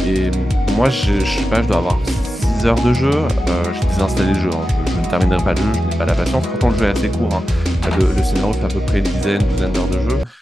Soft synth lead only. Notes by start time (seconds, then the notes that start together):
Already playing: D#5
0.33 F#5
1.03 A#5
1.73 A#5
2.42 G#5
3.12 F#5
3.82 G#5
4.52 F#5
5.22 G#5
5.91 E5
6.44 B4
8.01 F#5
8.70 D#5
9.41 C#5
10.10 C#5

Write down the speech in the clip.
Et moi, je, je sais pas, je dois avoir 6 heures de jeu. j'ai désinstallé le jeu, hein. je, ne terminerai pas le jeu, je n'ai pas la patience. Pourtant, le jeu est assez court. Hein. Le, scénario fait à peu près une dizaine, douzaine d'heures de jeu.